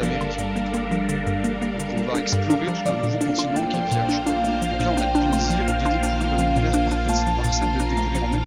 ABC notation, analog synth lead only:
X:1
M:4/4
L:1/16
Q:1/4=85
K:Bb
V:1 name="Analog synth lead"
z16 | d2 f2 g4 f4 g4 | f8 a4 b3 z |]